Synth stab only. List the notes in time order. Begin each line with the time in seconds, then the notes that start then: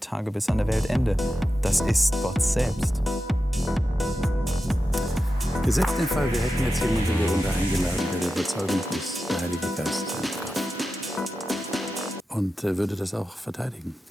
0.48 G3 B3 E4 B4
1.19 G3 B3 E4 B4
1.80 G3 B3 E4 B4
2.12 G3 B3 E4 B4
2.36 G3 B3 E4 B4
3.06 G3 B3 E4 B4
3.67 G3 B3 E4 B4
4.00 G3 B3 E4 B4
4.23 G3 B3 E4 B4
4.94 G3 B3 E4 B4
5.55 G3 B3 E4 B4
5.87 G3 B3 E4 B4
6.11 G3 B3 E4 B4
6.81 G3 B3 E4 B4
7.28 G3 B3 E4 B4
7.98 G3 B3 E4 B4
8.69 G3 B3 E4 B4
9.30 G3 B3 E4 B4
9.62 G3 B3 E4 B4
9.86 G3 B3 E4 B4
10.56 G3 B3 E4 B4
11.17 G3 B3 E4 B4
11.50 G3 B3 E4 B4
11.73 G3 B3 E4 B4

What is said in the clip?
Tage bis an der Weltende. Das ist Gott selbst. Gesetzt den Fall, wir hätten jetzt jemanden in die Runde eingeladen, der der Überzeugung ist, der Heilige Geist ist eine Kraft. Und äh, würde das auch verteidigen.